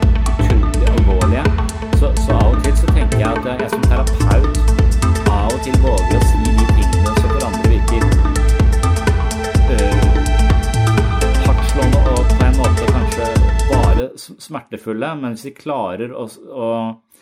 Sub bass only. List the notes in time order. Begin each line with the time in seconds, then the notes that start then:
0.02 A1
0.39 A1
0.74 A1
0.98 A1
1.21 E2
1.58 A1
1.93 A1
2.30 A1
2.64 A1
2.88 A1
3.12 A2
3.83 A1
4.20 A1
4.55 A1
4.79 A1
5.02 E2
5.39 A1
5.74 A1
6.11 A1
6.45 A1
6.69 A1
6.93 E2
7.30 A1
7.64 A1
8.01 A1
8.36 A1
8.60 A1
8.83 E2
9.20 A1
9.55 A1
9.92 A1
10.26 A1
10.50 G1
10.74 A2
11.11 A1
11.45 A1
11.82 A1
12.17 A1
12.41 A1
12.64 E2
13.01 A1
13.36 A1
13.73 A1